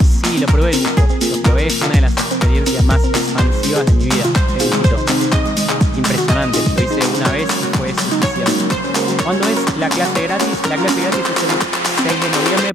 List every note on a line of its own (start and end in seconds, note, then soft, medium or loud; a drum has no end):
0.00 7.22 C3 medium
0.00 3.35 F3 medium
0.00 3.35 A#3 medium
0.00 0.70 C4 medium
0.00 0.70 F4 medium
0.00 3.35 F4 medium
0.00 0.48 A#4 medium
0.00 0.70 A#4 loud
0.00 3.35 A#4 medium
0.00 kick loud
0.00 closed hi-hat medium
0.00 shekere soft
0.13 0.21 A#1 medium
0.13 0.20 A#3 medium
0.13 shekere soft
0.24 0.34 A#1 loud
0.24 0.33 A#3 medium
0.24 clap soft
0.24 open hi-hat loud
0.24 shekere medium
0.37 0.45 A#1 medium
0.37 0.45 C4 medium
0.37 closed hi-hat soft
0.37 shekere soft
0.49 0.94 A#4 medium
0.49 kick loud
0.49 clap soft
0.49 closed hi-hat medium
0.49 shekere medium
0.61 0.69 A#1 medium
0.61 0.69 A#3 medium
0.61 closed hi-hat soft
0.61 shekere soft
0.73 0.82 A#1 loud
0.73 0.81 C4 medium
0.73 1.19 C4 medium
0.73 1.19 F4 medium
0.73 1.19 A#4 loud
0.73 open hi-hat loud
0.73 shekere medium
0.86 0.94 A#1 medium
0.86 0.93 A#3 medium
0.86 clap soft
0.86 closed hi-hat medium
0.86 shekere soft
0.97 1.05 A#3 medium
0.97 1.42 G#4 medium
0.97 kick loud
0.97 closed hi-hat medium
0.97 shekere soft
1.09 1.18 A#1 medium
1.09 1.17 C4 medium
1.09 shekere soft
1.21 1.30 A#1 loud
1.21 1.29 A#3 medium
1.21 1.43 C4 medium
1.21 1.43 F4 medium
1.21 1.43 A#4 medium
1.21 open hi-hat loud
1.21 shekere medium
1.34 1.42 A#1 medium
1.34 1.41 A#3 medium
1.34 closed hi-hat soft
1.34 shekere soft
1.45 2.64 C4 medium
1.45 1.54 F4 medium
1.45 2.64 F4 medium
1.45 2.64 A#4 loud
1.45 2.39 A#4 medium
1.45 kick loud
1.45 clap soft
1.45 closed hi-hat medium
1.45 shekere soft
1.58 1.66 A#1 medium
1.58 1.66 A#3 medium
1.58 closed hi-hat soft
1.58 shekere soft
1.69 1.79 A#1 loud
1.69 1.78 A#3 medium
1.69 open hi-hat loud
1.69 shekere medium
1.82 1.91 A#1 medium
1.82 1.90 F4 medium
1.82 clap soft
1.82 shekere soft
1.94 2.02 A#3 medium
1.94 kick loud
1.94 closed hi-hat medium
1.94 shekere medium
2.07 2.15 A#1 medium
2.07 2.14 A#3 medium
2.07 shekere soft
2.18 2.27 A#1 loud
2.18 2.26 A#3 medium
2.18 clap medium
2.18 open hi-hat loud
2.18 shekere medium
2.31 2.39 A#1 medium
2.31 2.38 C4 medium
2.31 closed hi-hat soft
2.31 shekere soft
2.42 2.51 A#3 medium
2.42 2.90 A#4 medium
2.42 kick loud
2.42 clap medium
2.42 closed hi-hat medium
2.42 shekere soft
2.55 2.63 A#1 medium
2.55 2.62 A#3 medium
2.55 closed hi-hat soft
2.55 shekere soft
2.66 2.75 A#1 loud
2.66 3.12 C4 medium
2.66 2.75 C4 medium
2.66 3.12 F4 medium
2.66 3.12 A#4 loud
2.66 open hi-hat loud
2.66 shekere medium
2.79 2.87 A#3 medium
2.79 kick medium
2.79 open hi-hat medium
2.79 shekere soft
2.91 2.99 A#3 medium
2.91 3.41 A#4 medium
2.91 kick loud
2.91 closed hi-hat medium
2.91 shekere medium
3.03 3.11 A#1 medium
3.03 3.11 C4 medium
3.03 shekere soft
3.15 3.24 A#1 medium
3.15 3.23 A#3 medium
3.15 3.36 C4 medium
3.15 3.36 F4 medium
3.15 3.36 A#4 medium
3.15 clap medium
3.15 open hi-hat loud
3.15 shekere loud
3.27 3.36 A#1 medium
3.27 3.35 A#3 medium
3.27 closed hi-hat soft
3.27 shekere soft
3.39 7.22 D#3 medium
3.39 12.70 G#3 medium
3.39 4.57 C4 loud
3.39 7.22 D#4 medium
3.39 4.57 D#4 medium
3.39 4.57 G#4 loud
3.39 7.22 G#4 medium
3.39 3.47 G#4 loud
3.39 4.32 C5 loud
3.39 kick loud
3.39 clap medium
3.39 closed hi-hat medium
3.39 shekere medium
3.52 3.60 G#1 medium
3.52 3.59 G#3 medium
3.52 closed hi-hat soft
3.52 shekere soft
3.63 3.72 G#1 loud
3.63 3.72 G#3 medium
3.63 open hi-hat loud
3.63 shekere medium
3.76 3.84 G#1 medium
3.76 3.83 G#4 medium
3.76 closed hi-hat soft
3.76 shekere soft
3.87 3.96 G#3 medium
3.87 kick loud
3.87 closed hi-hat medium
3.87 shekere soft
4.00 4.08 G#1 medium
4.00 4.08 G#3 medium
4.00 shekere soft
4.11 4.21 G#1 loud
4.11 4.20 G#3 medium
4.11 clap medium
4.11 open hi-hat loud
4.11 shekere medium
4.24 4.32 G#1 medium
4.24 4.32 F4 medium
4.24 closed hi-hat soft
4.24 shekere soft
4.36 4.44 G#3 medium
4.36 4.81 C5 loud
4.36 kick loud
4.36 clap medium
4.36 closed hi-hat medium
4.36 shekere medium
4.48 4.56 G#3 medium
4.48 closed hi-hat soft
4.48 shekere soft
4.59 4.69 G#1 loud
4.59 5.06 C4 medium
4.59 5.06 D#4 medium
4.59 4.68 F4 medium
4.59 5.06 G#4 loud
4.59 open hi-hat loud
4.59 shekere medium
4.73 4.81 G#1 medium
4.73 4.80 G#3 medium
4.73 clap medium
4.73 closed hi-hat soft
4.73 shekere soft
4.84 4.92 G#3 medium
4.84 5.34 C5 medium
4.84 kick loud
4.84 closed hi-hat medium
4.84 shekere medium
4.97 5.04 D#4 medium
4.97 shekere soft
5.08 5.17 G#1 loud
5.08 5.17 G#3 medium
5.08 5.30 C4 medium
5.08 5.30 D#4 medium
5.08 5.30 G#4 medium
5.08 clap medium
5.08 open hi-hat loud
5.08 shekere medium
5.21 5.29 G#1 medium
5.21 5.28 G#3 medium
5.21 closed hi-hat soft
5.21 shekere soft
5.32 6.51 D#4 medium
5.32 5.41 G#4 loud
5.32 6.51 G#4 loud
5.32 6.28 D#5 loud
5.32 kick loud
5.32 clap medium
5.32 closed hi-hat medium
5.32 shekere medium
5.45 5.53 G#3 medium
5.45 closed hi-hat soft
5.45 shekere soft
5.57 5.66 G#1 loud
5.57 5.65 G#3 medium
5.57 open hi-hat loud
5.57 shekere medium
5.69 5.78 G#1 medium
5.69 5.77 G#4 medium
5.69 clap medium
5.69 closed hi-hat soft
5.69 shekere soft
5.81 5.89 G#3 medium
5.81 kick loud
5.81 closed hi-hat medium
5.81 shekere medium
5.94 6.01 G#3 medium
5.94 shekere soft
6.05 6.13 G#3 medium
6.05 clap medium
6.05 open hi-hat loud
6.05 shekere medium
6.18 6.26 G#1 medium
6.18 6.25 F#4 medium
6.18 closed hi-hat soft
6.18 shekere soft
6.29 6.79 D#5 loud
6.29 kick loud
6.29 clap medium
6.29 closed hi-hat medium
6.29 shekere soft
6.42 6.50 G#2 medium
6.42 6.49 G#3 medium
6.42 closed hi-hat soft
6.42 shekere soft
6.53 6.63 G#1 medium
6.53 6.88 C4 loud
6.53 6.88 D#4 medium
6.53 6.62 F4 medium
6.53 6.88 G#4 loud
6.53 open hi-hat loud
6.53 shekere medium
6.66 6.74 G#2 medium
6.66 6.74 G#3 medium
6.66 kick medium
6.66 open hi-hat medium
6.66 shekere soft
6.78 6.86 G#3 medium
6.78 7.28 C5 loud
6.78 kick loud
6.78 closed hi-hat medium
6.78 shekere medium
6.90 7.03 G#1 medium
6.90 7.23 C4 medium
6.90 6.98 D#4 medium
6.90 7.23 D#4 medium
6.90 7.23 G#4 loud
6.90 shekere soft
7.02 7.11 G#2 loud
7.02 7.10 G#3 medium
7.02 clap medium
7.02 open hi-hat loud
7.02 shekere medium
7.15 7.22 G#3 medium
7.15 closed hi-hat soft
7.15 shekere soft
7.26 11.09 C#3 medium
7.26 11.09 F#3 medium
7.26 8.44 G#3 loud
7.26 11.09 A#3 medium
7.26 8.44 A#3 medium
7.26 11.09 F#4 medium
7.26 7.34 F#4 medium
7.26 8.44 F#4 medium
7.26 8.44 A#4 loud
7.26 8.22 C#5 loud
7.26 kick loud
7.26 clap medium
7.26 closed hi-hat medium
7.26 riser medium
7.26 shekere medium
7.39 7.46 F#3 medium
7.39 closed hi-hat soft
7.39 shekere soft
7.50 7.59 F#3 medium
7.50 clap medium
7.50 open hi-hat loud
7.50 shekere medium
7.63 7.70 F#4 medium
7.63 closed hi-hat soft
7.63 shekere soft
7.74 7.83 F#3 medium
7.74 kick loud
7.74 clap medium
7.74 closed hi-hat medium
7.74 shekere soft
7.87 7.95 F#3 medium
7.87 shekere soft
7.98 8.07 F#3 medium
7.98 clap medium
7.98 open hi-hat loud
7.98 shekere medium
8.11 8.19 D#4 medium
8.11 closed hi-hat soft
8.11 shekere soft
8.23 8.31 F#3 medium
8.23 8.73 C#5 loud
8.23 kick loud
8.23 clap medium
8.23 closed hi-hat medium
8.23 shekere soft
8.35 8.43 F#3 medium
8.35 closed hi-hat soft
8.35 shekere soft
8.47 8.93 G#3 medium
8.47 8.93 A#3 medium
8.47 8.93 C#4 medium
8.47 8.55 D#4 medium
8.47 8.93 F#4 medium
8.47 8.93 A#4 loud
8.47 clap medium
8.47 open hi-hat loud
8.47 shekere loud
8.59 8.67 F#3 medium
8.59 closed hi-hat soft
8.59 shekere soft
8.71 8.80 F#3 medium
8.71 9.21 C5 loud
8.71 kick loud
8.71 clap medium
8.71 closed hi-hat medium
8.71 shekere soft
8.84 8.91 C#4 medium
8.84 shekere soft
8.95 9.04 F#3 medium
8.95 9.17 G#3 medium
8.95 9.17 A#3 medium
8.95 9.17 C#4 medium
8.95 9.17 F#4 medium
8.95 9.17 A#4 medium
8.95 clap medium
8.95 open hi-hat loud
8.95 shekere loud
9.08 9.16 F#3 medium
9.08 closed hi-hat soft
9.08 shekere soft
9.20 10.38 G#3 loud
9.20 9.28 A#4 medium
9.20 10.15 C#5 loud
9.20 kick loud
9.20 clap medium
9.20 closed hi-hat medium
9.20 shekere medium
9.32 9.40 C#4 medium
9.32 closed hi-hat soft
9.32 shekere soft
9.44 9.52 C#4 medium
9.44 clap medium
9.44 open hi-hat loud
9.44 shekere medium
9.56 9.64 A#4 medium
9.56 closed hi-hat medium
9.56 shekere soft
9.68 9.76 C#4 medium
9.68 kick loud
9.68 clap medium
9.68 closed hi-hat medium
9.68 shekere soft
9.81 9.88 C#4 medium
9.81 shekere soft
9.92 10.01 C#4 medium
9.92 clap medium
9.92 open hi-hat loud
9.92 shekere medium
10.05 10.12 F#4 medium
10.05 closed hi-hat medium
10.05 shekere soft
10.16 10.25 C#4 medium
10.16 10.66 C#5 loud
10.16 kick loud
10.16 clap medium
10.16 closed hi-hat medium
10.16 shekere soft
10.29 10.37 C#4 medium
10.29 closed hi-hat soft
10.29 shekere soft
10.41 10.86 G#3 medium
10.41 10.86 A#3 medium
10.41 10.86 C#4 medium
10.41 10.49 F#4 loud
10.41 10.86 F#4 medium
10.41 10.86 A#4 loud
10.41 clap medium
10.41 open hi-hat loud
10.41 shekere medium
10.53 10.61 C#4 medium
10.53 kick medium
10.53 open hi-hat medium
10.53 shekere soft
10.65 10.73 C#4 medium
10.65 11.10 A#4 loud
10.65 kick loud
10.65 clap medium
10.65 closed hi-hat medium
10.65 shekere medium
10.77 10.85 F4 medium
10.77 shekere soft
10.89 11.11 G#3 medium
10.89 11.11 A#3 medium
10.89 10.97 C#4 medium
10.89 11.11 C#4 medium
10.89 11.11 F#4 medium
10.89 11.11 A#4 medium
10.89 clap medium
10.89 open hi-hat loud
10.89 shekere medium
11.02 11.09 C#4 medium
11.02 closed hi-hat medium
11.02 shekere soft
11.13 12.70 C3 medium
11.13 12.70 F3 medium
11.13 12.31 C4 loud
11.13 12.31 F4 medium
11.13 12.70 F4 medium
11.13 11.22 F4 loud
11.13 12.70 G#4 medium
11.13 12.06 C5 loud
11.13 kick loud
11.13 clap medium
11.13 closed hi-hat medium
11.13 shekere medium
11.26 11.33 F3 medium
11.26 clap medium
11.26 closed hi-hat soft
11.26 shekere soft
11.37 11.46 F3 medium
11.37 clap medium
11.37 open hi-hat loud
11.37 shekere medium
11.50 11.58 F4 medium
11.50 clap medium
11.50 closed hi-hat medium
11.50 shekere soft
11.61 11.70 F3 medium
11.61 kick loud
11.61 clap medium
11.61 closed hi-hat medium
11.61 shekere soft
11.74 11.82 F3 medium
11.74 clap medium
11.74 shekere soft
11.85 11.94 F3 medium
11.85 clap medium
11.85 open hi-hat loud
11.85 shekere medium
11.98 12.06 C4 loud
11.98 clap medium
11.98 closed hi-hat medium
11.98 shekere soft
12.10 12.18 F3 medium
12.10 12.55 C5 loud
12.10 kick loud
12.10 clap medium
12.10 closed hi-hat medium
12.10 shekere soft
12.23 12.30 F3 medium
12.23 clap medium
12.23 closed hi-hat soft
12.23 shekere soft
12.34 12.70 C4 medium
12.34 12.42 C4 loud
12.34 12.70 F4 medium
12.34 12.70 G#4 loud
12.34 clap loud
12.34 open hi-hat loud
12.34 shekere medium
12.47 12.54 F3 medium
12.47 clap medium
12.47 closed hi-hat medium
12.47 shekere soft
12.58 12.67 F3 medium
12.58 12.70 C5 loud
12.58 kick loud
12.58 clap loud
12.58 closed hi-hat medium
12.58 shekere soft